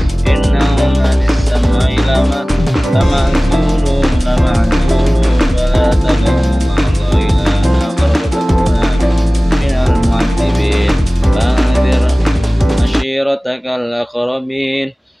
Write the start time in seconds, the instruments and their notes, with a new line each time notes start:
Already playing: detuned saw bass F1, felt piano F3 C4 E4 A4 D5
0.01 kick, snare
0.09 closed hi-hat, shaker
0.18 closed hi-hat, shaker
0.26 detuned saw bass A1, felt piano G3 C4 D4 B4, kick, closed hi-hat
0.36 shaker
0.43 kick, closed hi-hat, shaker
0.61 snare, closed hi-hat
0.77 detuned saw bass C2, felt piano G3 C4 D4 D5, snare, closed hi-hat, shaker
0.95 closed hi-hat, open hi-hat
1.04 snare, closed hi-hat
1.12 snare, closed hi-hat, shaker
1.21 detuned saw bass A1, open hi-hat
1.29 snare, closed hi-hat
1.38 kick, snare
1.46 snare, closed hi-hat, shaker
1.55 snare, closed hi-hat, shaker
1.63 felt piano G3 C4 D4 B4, kick, snare, closed hi-hat
1.72 shaker
1.80 kick, closed hi-hat, shaker
1.90 closed hi-hat
1.98 snare, closed hi-hat
2.14 detuned saw bass C2, felt piano G3 C4 D4 D5, snare, closed hi-hat, open hi-hat, shaker
2.24 snare, shaker
2.32 closed hi-hat
2.49 detuned saw bass E1, snare, closed hi-hat, shaker
2.58 snare, high tom
2.66 snare, closed hi-hat, mid tom
2.75 kick, snare
2.83 felt piano G3 C4 D4 B4, closed hi-hat, shaker
2.93 closed hi-hat, mid tom, shaker
2.99 detuned saw bass D1, felt piano F3 D4 E4 C5, kick, closed hi-hat, crash
3.10 snare, closed hi-hat, shaker
3.17 kick, closed hi-hat, ride, shaker
3.27 closed hi-hat
3.35 snare, closed hi-hat
3.44 shaker
3.51 detuned saw bass F1, felt piano F3 D4 E4 E5, snare, closed hi-hat, ride, shaker
3.61 snare
3.69 closed hi-hat
3.78 shaker
3.86 closed hi-hat, ride, shaker
3.95 detuned saw bass D1
4.04 snare, closed hi-hat
4.12 kick, snare, shaker
4.20 closed hi-hat, open hi-hat, ride, shaker
4.36 felt piano F3 D4 E4 C5, kick, closed hi-hat
4.47 snare, closed hi-hat, shaker
4.54 kick, closed hi-hat, ride, shaker
4.64 closed hi-hat
4.72 snare, closed hi-hat
4.81 shaker
4.88 detuned saw bass F1, felt piano F3 D4 E4 E5, closed hi-hat, open hi-hat, ride, shaker
4.98 snare
5.06 detuned saw bass A1, snare, closed hi-hat
5.15 shaker
5.23 snare, closed hi-hat, ride, shaker
5.34 snare
5.41 detuned saw bass D1, snare, closed hi-hat
5.50 kick, closed hi-hat, shaker
5.58 closed hi-hat, ride, shaker
5.67 closed hi-hat
5.74 detuned saw bass G1, felt piano F3 C4 E4 A4, kick, closed hi-hat
5.84 snare, closed hi-hat, shaker
5.91 kick, closed hi-hat, ride, shaker
6.01 closed hi-hat
6.09 snare, closed hi-hat
6.18 shaker
6.25 detuned saw bass C2, felt piano F3 C4 E4 C5, snare, closed hi-hat, ride, shaker
6.36 snare
6.43 closed hi-hat
6.52 shaker
6.61 closed hi-hat, ride, shaker
6.70 detuned saw bass G1
6.78 snare, closed hi-hat
6.87 kick, snare, shaker
6.95 closed hi-hat, open hi-hat, ride, shaker
7.11 felt piano F3 C4 E4 A4, kick, closed hi-hat
7.21 snare, closed hi-hat, shaker
7.29 kick, closed hi-hat, ride, shaker
7.38 closed hi-hat
7.46 snare, closed hi-hat
7.55 shaker
7.62 detuned saw bass C2, felt piano F3 C4 E4 C5, closed hi-hat, open hi-hat, ride, shaker
7.73 snare
7.81 snare, closed hi-hat
7.90 shaker
7.98 detuned saw bass D2, snare, closed hi-hat, ride, shaker
8.06 snare
8.14 snare, closed hi-hat
8.24 kick, closed hi-hat, shaker
8.32 felt piano F3 C4 E4 A4, closed hi-hat, ride, shaker
8.41 closed hi-hat
8.48 detuned saw bass F1, felt piano F3 C4 E4 A4, kick, closed hi-hat
8.58 snare, closed hi-hat, shaker
8.66 kick, closed hi-hat, ride, shaker
8.75 closed hi-hat
8.83 snare, closed hi-hat
8.92 shaker
8.99 detuned saw bass A1, felt piano F3 C4 E4 D5, snare, closed hi-hat, ride, shaker
9.09 snare
9.18 closed hi-hat
9.27 shaker
9.35 closed hi-hat, ride, shaker
9.44 detuned saw bass F1
9.52 snare, closed hi-hat
9.61 kick, snare, shaker
9.69 closed hi-hat, open hi-hat, ride, shaker
9.85 felt piano F3 C4 E4 A4, kick, closed hi-hat
9.95 snare, closed hi-hat, shaker
10.03 kick, closed hi-hat, ride, shaker
10.12 closed hi-hat
10.20 snare, closed hi-hat
10.29 shaker
10.37 detuned saw bass A1, felt piano F3 C4 E4 D5, closed hi-hat, open hi-hat, ride, shaker
10.48 snare
10.55 detuned saw bass C2, snare, closed hi-hat
10.64 shaker
10.72 snare, closed hi-hat, ride, shaker
10.81 snare
10.89 detuned saw bass F1, snare, closed hi-hat
10.98 kick, closed hi-hat, shaker
11.06 closed hi-hat, ride, shaker
11.16 closed hi-hat
11.22 detuned saw bass A1, felt piano G3 C4 D4 B4, kick, closed hi-hat
11.33 snare, closed hi-hat, shaker
11.40 kick, closed hi-hat, ride, shaker
11.50 closed hi-hat
11.57 snare, closed hi-hat
11.67 shaker
11.74 detuned saw bass C2, felt piano G3 C4 D4 D5, snare, closed hi-hat, ride, shaker
11.92 snare, closed hi-hat
12.01 shaker
12.09 closed hi-hat, ride, shaker
12.18 detuned saw bass A1, snare
12.26 snare, closed hi-hat
12.35 kick, snare, shaker
12.44 snare, closed hi-hat, ride, shaker
12.60 felt piano G3 C4 D4 B4, kick, closed hi-hat
12.69 snare, closed hi-hat, shaker
12.78 kick, closed hi-hat, ride, shaker
12.86 closed hi-hat
12.94 snare, closed hi-hat